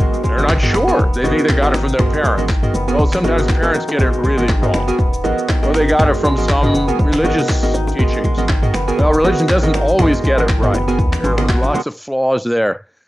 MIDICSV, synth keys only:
0, 0, Header, 1, 2, 480
1, 0, Start_track
1, 0, Key_signature, 5, "minor"
1, 0, Tempo, 500000
1, 1909, Time_signature, 4, 2, 24, 8
1, 11360, End_track
2, 0, Start_track
2, 0, Title_t, "Synth keys"
2, 0, Program_c, 0, 88
2, 0, Note_on_c, 0, 59, 95
2, 0, Note_on_c, 0, 66, 92
2, 0, Note_on_c, 0, 68, 90
2, 0, Note_on_c, 0, 70, 87
2, 0, Note_on_c, 0, 75, 102
2, 331, Note_off_c, 0, 59, 0
2, 331, Note_off_c, 0, 66, 0
2, 331, Note_off_c, 0, 68, 0
2, 331, Note_off_c, 0, 70, 0
2, 331, Note_off_c, 0, 75, 0
2, 364, Note_on_c, 0, 68, 89
2, 364, Note_on_c, 0, 75, 108
2, 365, Note_on_c, 0, 59, 95
2, 365, Note_on_c, 0, 66, 93
2, 365, Note_on_c, 0, 70, 95
2, 429, Note_off_c, 0, 68, 0
2, 429, Note_off_c, 0, 75, 0
2, 430, Note_off_c, 0, 59, 0
2, 430, Note_off_c, 0, 66, 0
2, 430, Note_off_c, 0, 70, 0
2, 601, Note_on_c, 0, 70, 90
2, 601, Note_on_c, 0, 75, 108
2, 602, Note_on_c, 0, 59, 102
2, 602, Note_on_c, 0, 66, 91
2, 602, Note_on_c, 0, 68, 91
2, 707, Note_off_c, 0, 70, 0
2, 708, Note_off_c, 0, 59, 0
2, 708, Note_off_c, 0, 66, 0
2, 708, Note_off_c, 0, 68, 0
2, 708, Note_off_c, 0, 75, 0
2, 841, Note_on_c, 0, 70, 91
2, 842, Note_on_c, 0, 59, 100
2, 842, Note_on_c, 0, 66, 87
2, 842, Note_on_c, 0, 68, 92
2, 842, Note_on_c, 0, 80, 115
2, 947, Note_off_c, 0, 70, 0
2, 948, Note_off_c, 0, 59, 0
2, 948, Note_off_c, 0, 66, 0
2, 948, Note_off_c, 0, 68, 0
2, 948, Note_off_c, 0, 80, 0
2, 1189, Note_on_c, 0, 66, 89
2, 1189, Note_on_c, 0, 68, 88
2, 1189, Note_on_c, 0, 70, 90
2, 1189, Note_on_c, 0, 75, 105
2, 1190, Note_on_c, 0, 59, 100
2, 1530, Note_off_c, 0, 66, 0
2, 1531, Note_off_c, 0, 59, 0
2, 1531, Note_off_c, 0, 68, 0
2, 1531, Note_off_c, 0, 70, 0
2, 1531, Note_off_c, 0, 75, 0
2, 1563, Note_on_c, 0, 66, 92
2, 1564, Note_on_c, 0, 59, 101
2, 1564, Note_on_c, 0, 68, 88
2, 1564, Note_on_c, 0, 70, 90
2, 1564, Note_on_c, 0, 75, 106
2, 1668, Note_off_c, 0, 66, 0
2, 1669, Note_off_c, 0, 59, 0
2, 1669, Note_off_c, 0, 68, 0
2, 1669, Note_off_c, 0, 70, 0
2, 1669, Note_off_c, 0, 75, 0
2, 1909, Note_on_c, 0, 59, 96
2, 1909, Note_on_c, 0, 66, 87
2, 1909, Note_on_c, 0, 70, 90
2, 1910, Note_on_c, 0, 68, 86
2, 1910, Note_on_c, 0, 75, 104
2, 2251, Note_off_c, 0, 59, 0
2, 2251, Note_off_c, 0, 66, 0
2, 2251, Note_off_c, 0, 68, 0
2, 2251, Note_off_c, 0, 70, 0
2, 2251, Note_off_c, 0, 75, 0
2, 2283, Note_on_c, 0, 59, 99
2, 2283, Note_on_c, 0, 66, 90
2, 2283, Note_on_c, 0, 75, 111
2, 2284, Note_on_c, 0, 68, 90
2, 2284, Note_on_c, 0, 70, 91
2, 2349, Note_off_c, 0, 59, 0
2, 2349, Note_off_c, 0, 66, 0
2, 2349, Note_off_c, 0, 68, 0
2, 2349, Note_off_c, 0, 70, 0
2, 2349, Note_off_c, 0, 75, 0
2, 2523, Note_on_c, 0, 68, 88
2, 2523, Note_on_c, 0, 70, 93
2, 2523, Note_on_c, 0, 75, 114
2, 2524, Note_on_c, 0, 59, 97
2, 2524, Note_on_c, 0, 66, 91
2, 2628, Note_off_c, 0, 68, 0
2, 2628, Note_off_c, 0, 70, 0
2, 2628, Note_off_c, 0, 75, 0
2, 2629, Note_off_c, 0, 59, 0
2, 2629, Note_off_c, 0, 66, 0
2, 2761, Note_on_c, 0, 66, 88
2, 2762, Note_on_c, 0, 59, 104
2, 2762, Note_on_c, 0, 68, 88
2, 2762, Note_on_c, 0, 80, 113
2, 2763, Note_on_c, 0, 70, 93
2, 2867, Note_off_c, 0, 66, 0
2, 2868, Note_off_c, 0, 59, 0
2, 2868, Note_off_c, 0, 68, 0
2, 2868, Note_off_c, 0, 70, 0
2, 2868, Note_off_c, 0, 80, 0
2, 3109, Note_on_c, 0, 59, 96
2, 3109, Note_on_c, 0, 66, 90
2, 3109, Note_on_c, 0, 68, 89
2, 3109, Note_on_c, 0, 70, 86
2, 3109, Note_on_c, 0, 75, 108
2, 3450, Note_off_c, 0, 68, 0
2, 3451, Note_off_c, 0, 59, 0
2, 3451, Note_off_c, 0, 66, 0
2, 3451, Note_off_c, 0, 70, 0
2, 3451, Note_off_c, 0, 75, 0
2, 3482, Note_on_c, 0, 59, 102
2, 3482, Note_on_c, 0, 66, 94
2, 3482, Note_on_c, 0, 68, 89
2, 3482, Note_on_c, 0, 70, 90
2, 3482, Note_on_c, 0, 75, 109
2, 3588, Note_off_c, 0, 59, 0
2, 3588, Note_off_c, 0, 66, 0
2, 3588, Note_off_c, 0, 68, 0
2, 3588, Note_off_c, 0, 70, 0
2, 3588, Note_off_c, 0, 75, 0
2, 3828, Note_on_c, 0, 66, 85
2, 3828, Note_on_c, 0, 68, 86
2, 3828, Note_on_c, 0, 70, 88
2, 3829, Note_on_c, 0, 59, 95
2, 3829, Note_on_c, 0, 75, 106
2, 4170, Note_off_c, 0, 66, 0
2, 4170, Note_off_c, 0, 68, 0
2, 4170, Note_off_c, 0, 70, 0
2, 4170, Note_off_c, 0, 75, 0
2, 4171, Note_off_c, 0, 59, 0
2, 4200, Note_on_c, 0, 59, 101
2, 4200, Note_on_c, 0, 68, 90
2, 4200, Note_on_c, 0, 75, 110
2, 4201, Note_on_c, 0, 66, 89
2, 4201, Note_on_c, 0, 70, 90
2, 4267, Note_off_c, 0, 59, 0
2, 4267, Note_off_c, 0, 68, 0
2, 4267, Note_off_c, 0, 75, 0
2, 4268, Note_off_c, 0, 66, 0
2, 4268, Note_off_c, 0, 70, 0
2, 4441, Note_on_c, 0, 59, 99
2, 4441, Note_on_c, 0, 66, 92
2, 4441, Note_on_c, 0, 75, 106
2, 4442, Note_on_c, 0, 68, 91
2, 4442, Note_on_c, 0, 70, 92
2, 4547, Note_off_c, 0, 75, 0
2, 4548, Note_off_c, 0, 59, 0
2, 4548, Note_off_c, 0, 66, 0
2, 4548, Note_off_c, 0, 68, 0
2, 4548, Note_off_c, 0, 70, 0
2, 4681, Note_on_c, 0, 80, 112
2, 4682, Note_on_c, 0, 59, 100
2, 4682, Note_on_c, 0, 66, 93
2, 4682, Note_on_c, 0, 68, 91
2, 4683, Note_on_c, 0, 70, 92
2, 4788, Note_off_c, 0, 59, 0
2, 4788, Note_off_c, 0, 66, 0
2, 4788, Note_off_c, 0, 68, 0
2, 4788, Note_off_c, 0, 70, 0
2, 4788, Note_off_c, 0, 80, 0
2, 5028, Note_on_c, 0, 66, 90
2, 5028, Note_on_c, 0, 75, 104
2, 5029, Note_on_c, 0, 59, 96
2, 5029, Note_on_c, 0, 68, 90
2, 5029, Note_on_c, 0, 70, 90
2, 5370, Note_off_c, 0, 59, 0
2, 5370, Note_off_c, 0, 66, 0
2, 5370, Note_off_c, 0, 70, 0
2, 5370, Note_off_c, 0, 75, 0
2, 5371, Note_off_c, 0, 68, 0
2, 5402, Note_on_c, 0, 70, 93
2, 5403, Note_on_c, 0, 59, 96
2, 5403, Note_on_c, 0, 66, 93
2, 5403, Note_on_c, 0, 68, 93
2, 5403, Note_on_c, 0, 75, 111
2, 5508, Note_off_c, 0, 59, 0
2, 5508, Note_off_c, 0, 66, 0
2, 5508, Note_off_c, 0, 68, 0
2, 5508, Note_off_c, 0, 70, 0
2, 5508, Note_off_c, 0, 75, 0
2, 5750, Note_on_c, 0, 66, 87
2, 5750, Note_on_c, 0, 68, 89
2, 5750, Note_on_c, 0, 70, 87
2, 5751, Note_on_c, 0, 59, 97
2, 5751, Note_on_c, 0, 75, 101
2, 6091, Note_off_c, 0, 66, 0
2, 6091, Note_off_c, 0, 68, 0
2, 6091, Note_off_c, 0, 70, 0
2, 6091, Note_off_c, 0, 75, 0
2, 6092, Note_off_c, 0, 59, 0
2, 6123, Note_on_c, 0, 59, 99
2, 6123, Note_on_c, 0, 70, 92
2, 6123, Note_on_c, 0, 75, 108
2, 6124, Note_on_c, 0, 66, 92
2, 6124, Note_on_c, 0, 68, 93
2, 6189, Note_off_c, 0, 59, 0
2, 6189, Note_off_c, 0, 66, 0
2, 6189, Note_off_c, 0, 68, 0
2, 6189, Note_off_c, 0, 70, 0
2, 6189, Note_off_c, 0, 75, 0
2, 6362, Note_on_c, 0, 59, 100
2, 6362, Note_on_c, 0, 68, 91
2, 6362, Note_on_c, 0, 70, 91
2, 6362, Note_on_c, 0, 75, 113
2, 6363, Note_on_c, 0, 66, 96
2, 6468, Note_off_c, 0, 59, 0
2, 6468, Note_off_c, 0, 66, 0
2, 6468, Note_off_c, 0, 68, 0
2, 6468, Note_off_c, 0, 70, 0
2, 6468, Note_off_c, 0, 75, 0
2, 6603, Note_on_c, 0, 59, 99
2, 6603, Note_on_c, 0, 66, 91
2, 6603, Note_on_c, 0, 70, 91
2, 6603, Note_on_c, 0, 80, 110
2, 6604, Note_on_c, 0, 68, 88
2, 6708, Note_off_c, 0, 59, 0
2, 6708, Note_off_c, 0, 66, 0
2, 6708, Note_off_c, 0, 70, 0
2, 6708, Note_off_c, 0, 80, 0
2, 6709, Note_off_c, 0, 68, 0
2, 6949, Note_on_c, 0, 59, 98
2, 6949, Note_on_c, 0, 68, 93
2, 6949, Note_on_c, 0, 75, 104
2, 6950, Note_on_c, 0, 66, 92
2, 6950, Note_on_c, 0, 70, 92
2, 7291, Note_off_c, 0, 59, 0
2, 7291, Note_off_c, 0, 66, 0
2, 7291, Note_off_c, 0, 68, 0
2, 7291, Note_off_c, 0, 70, 0
2, 7291, Note_off_c, 0, 75, 0
2, 7322, Note_on_c, 0, 59, 102
2, 7322, Note_on_c, 0, 66, 93
2, 7322, Note_on_c, 0, 68, 93
2, 7322, Note_on_c, 0, 70, 95
2, 7322, Note_on_c, 0, 75, 109
2, 7428, Note_off_c, 0, 59, 0
2, 7428, Note_off_c, 0, 66, 0
2, 7428, Note_off_c, 0, 68, 0
2, 7428, Note_off_c, 0, 70, 0
2, 7428, Note_off_c, 0, 75, 0
2, 7669, Note_on_c, 0, 68, 90
2, 7669, Note_on_c, 0, 75, 109
2, 7670, Note_on_c, 0, 59, 98
2, 7670, Note_on_c, 0, 66, 88
2, 7670, Note_on_c, 0, 70, 88
2, 8011, Note_off_c, 0, 59, 0
2, 8011, Note_off_c, 0, 66, 0
2, 8011, Note_off_c, 0, 68, 0
2, 8011, Note_off_c, 0, 70, 0
2, 8011, Note_off_c, 0, 75, 0
2, 8042, Note_on_c, 0, 66, 93
2, 8042, Note_on_c, 0, 70, 94
2, 8043, Note_on_c, 0, 59, 101
2, 8043, Note_on_c, 0, 68, 90
2, 8043, Note_on_c, 0, 75, 112
2, 8108, Note_off_c, 0, 66, 0
2, 8109, Note_off_c, 0, 59, 0
2, 8109, Note_off_c, 0, 68, 0
2, 8109, Note_off_c, 0, 70, 0
2, 8109, Note_off_c, 0, 75, 0
2, 8282, Note_on_c, 0, 59, 99
2, 8282, Note_on_c, 0, 66, 90
2, 8282, Note_on_c, 0, 68, 88
2, 8282, Note_on_c, 0, 75, 111
2, 8283, Note_on_c, 0, 70, 93
2, 8388, Note_off_c, 0, 59, 0
2, 8388, Note_off_c, 0, 66, 0
2, 8388, Note_off_c, 0, 68, 0
2, 8388, Note_off_c, 0, 70, 0
2, 8388, Note_off_c, 0, 75, 0
2, 8521, Note_on_c, 0, 66, 93
2, 8521, Note_on_c, 0, 68, 89
2, 8521, Note_on_c, 0, 70, 90
2, 8521, Note_on_c, 0, 80, 110
2, 8522, Note_on_c, 0, 59, 101
2, 8627, Note_off_c, 0, 66, 0
2, 8627, Note_off_c, 0, 68, 0
2, 8627, Note_off_c, 0, 70, 0
2, 8627, Note_off_c, 0, 80, 0
2, 8628, Note_off_c, 0, 59, 0
2, 8869, Note_on_c, 0, 68, 89
2, 8869, Note_on_c, 0, 70, 90
2, 8870, Note_on_c, 0, 59, 95
2, 8870, Note_on_c, 0, 66, 94
2, 8870, Note_on_c, 0, 75, 106
2, 9211, Note_off_c, 0, 59, 0
2, 9211, Note_off_c, 0, 66, 0
2, 9211, Note_off_c, 0, 68, 0
2, 9211, Note_off_c, 0, 70, 0
2, 9211, Note_off_c, 0, 75, 0
2, 9243, Note_on_c, 0, 59, 103
2, 9243, Note_on_c, 0, 66, 93
2, 9243, Note_on_c, 0, 70, 97
2, 9243, Note_on_c, 0, 75, 112
2, 9244, Note_on_c, 0, 68, 93
2, 9348, Note_off_c, 0, 59, 0
2, 9348, Note_off_c, 0, 66, 0
2, 9348, Note_off_c, 0, 70, 0
2, 9348, Note_off_c, 0, 75, 0
2, 9349, Note_off_c, 0, 68, 0
2, 9588, Note_on_c, 0, 59, 99
2, 9588, Note_on_c, 0, 66, 88
2, 9588, Note_on_c, 0, 70, 87
2, 9588, Note_on_c, 0, 75, 111
2, 9589, Note_on_c, 0, 68, 85
2, 9930, Note_off_c, 0, 59, 0
2, 9930, Note_off_c, 0, 66, 0
2, 9930, Note_off_c, 0, 70, 0
2, 9930, Note_off_c, 0, 75, 0
2, 9931, Note_off_c, 0, 68, 0
2, 9962, Note_on_c, 0, 59, 101
2, 9962, Note_on_c, 0, 66, 92
2, 9962, Note_on_c, 0, 70, 90
2, 9962, Note_on_c, 0, 75, 108
2, 9963, Note_on_c, 0, 68, 93
2, 10028, Note_off_c, 0, 59, 0
2, 10028, Note_off_c, 0, 66, 0
2, 10028, Note_off_c, 0, 70, 0
2, 10029, Note_off_c, 0, 68, 0
2, 10029, Note_off_c, 0, 75, 0
2, 10201, Note_on_c, 0, 68, 93
2, 10201, Note_on_c, 0, 70, 93
2, 10202, Note_on_c, 0, 59, 104
2, 10202, Note_on_c, 0, 66, 92
2, 10202, Note_on_c, 0, 75, 110
2, 10307, Note_off_c, 0, 68, 0
2, 10307, Note_off_c, 0, 70, 0
2, 10308, Note_off_c, 0, 59, 0
2, 10308, Note_off_c, 0, 66, 0
2, 10308, Note_off_c, 0, 75, 0
2, 10441, Note_on_c, 0, 68, 91
2, 10442, Note_on_c, 0, 59, 105
2, 10442, Note_on_c, 0, 66, 89
2, 10442, Note_on_c, 0, 70, 96
2, 10442, Note_on_c, 0, 80, 112
2, 10547, Note_off_c, 0, 68, 0
2, 10548, Note_off_c, 0, 59, 0
2, 10548, Note_off_c, 0, 66, 0
2, 10548, Note_off_c, 0, 70, 0
2, 10548, Note_off_c, 0, 80, 0
2, 10922, Note_on_c, 0, 59, 81
2, 10923, Note_on_c, 0, 68, 75
2, 10923, Note_on_c, 0, 70, 76
2, 10923, Note_on_c, 0, 75, 89
2, 10924, Note_on_c, 0, 66, 77
2, 10988, Note_off_c, 0, 59, 0
2, 10989, Note_off_c, 0, 66, 0
2, 10989, Note_off_c, 0, 68, 0
2, 10989, Note_off_c, 0, 70, 0
2, 10989, Note_off_c, 0, 75, 0
2, 11269, Note_on_c, 0, 66, 86
2, 11270, Note_on_c, 0, 68, 88
2, 11270, Note_on_c, 0, 70, 86
2, 11270, Note_on_c, 0, 78, 102
2, 11271, Note_on_c, 0, 59, 95
2, 11360, Note_off_c, 0, 59, 0
2, 11360, Note_off_c, 0, 66, 0
2, 11360, Note_off_c, 0, 68, 0
2, 11360, Note_off_c, 0, 70, 0
2, 11360, Note_off_c, 0, 78, 0
2, 11360, End_track
0, 0, End_of_file